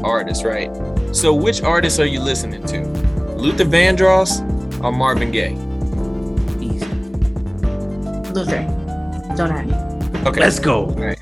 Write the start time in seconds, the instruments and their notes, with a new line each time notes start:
Already playing: tine electric piano G3 C4 E4 F4 A4 F5 G5 A5
0.15 tine electric piano D5 E5 G5
0.39 tine electric piano C5 D5 F5
0.56 tine electric piano A4 C5 D5
0.79 analog synth bass F#1, tine electric piano G4 C5
0.95 analog synth bass G1, tine electric piano G3 A#3 D4 F4, felt piano A#4, kick, shaker
0.99 tine electric piano A#4
1.24 shaker
1.38 felt piano D5, closed hi-hat, shaker
1.78 analog synth bass D#2, tine electric piano F#3 C#4 D#4, felt piano C#5, shaker
1.83 tine electric piano F4 A#4, snare
2.05 shaker
2.15 felt piano E5
2.21 felt piano F5, closed hi-hat, shaker
2.62 analog synth bass D2, tine electric piano E3 C4 D4 E4, felt piano D5, shaker
2.67 tine electric piano F3 A4
2.89 shaker
3.04 analog synth bass D2, kick, closed hi-hat, shaker
3.20 felt piano D5
3.28 felt piano C#5, shaker
3.45 analog synth bass C#2, tine electric piano F3 B3 C#4 D#4 G#4, snare, shaker
3.73 shaker
3.87 felt piano D#5, closed hi-hat, shaker
4.28 analog synth bass C2, tine electric piano G3 A#3 D4 E4, felt piano G5, shaker
4.33 tine electric piano A4
4.56 shaker
4.73 closed hi-hat, shaker
5.12 analog synth bass C2, tine electric piano G3 C4 D4 E4, shaker
5.16 tine electric piano A#4, snare
5.38 shaker
5.56 closed hi-hat, shaker
5.96 analog synth bass F1, tine electric piano G3 C4 E4 F4, shaker
6.00 tine electric piano A4
6.22 shaker
6.37 analog synth bass A1, kick, closed hi-hat, shaker
6.64 shaker
6.80 snare, shaker
7.06 shaker
7.22 kick, closed hi-hat, shaker
7.46 analog synth bass F#1, shaker
7.62 analog synth bass G1, tine electric piano G3 A#3 D4 F4, felt piano D5, kick, shaker
7.67 tine electric piano A4
7.89 shaker
8.06 felt piano E5, closed hi-hat, shaker
8.29 shaker
8.45 analog synth bass D#2, tine electric piano F3 F#3 C#4 D#4, felt piano F5, snare, shaker
8.50 tine electric piano A#4
8.71 shaker
8.88 felt piano F#5, closed hi-hat, shaker
9.29 analog synth bass D2, tine electric piano F3 C4 D4 E4, felt piano G5, shaker
9.33 tine electric piano A4
9.54 shaker
9.70 analog synth bass D2, felt piano F5, kick, closed hi-hat, shaker
10.12 analog synth bass C#2, tine electric piano F3 B3 C#4 D#4, snare, shaker
10.17 tine electric piano G#4
10.39 shaker
10.55 felt piano C#5, closed hi-hat, shaker
10.96 analog synth bass C2, tine electric piano G3 A#3 D4 E4, felt piano A4, shaker
11.00 tine electric piano A4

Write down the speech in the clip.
artist, right? So, which artists are you listening to? Luther Vandross or Marvin Gaye? Easy. Luther, don't at me. Okay. Let's go. All right.